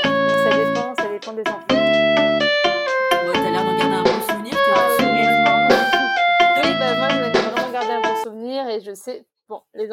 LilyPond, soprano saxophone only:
\new Staff \with { instrumentName = "Soprano saxophone" } { \time 7/8 \key d \minor \tempo 4 = 128 cis''2 r4. | e''4. d''4 c''4 | a'2 r8 cis''4 | f''4. g''4 f''4 |
e''2 r8 a'4 | }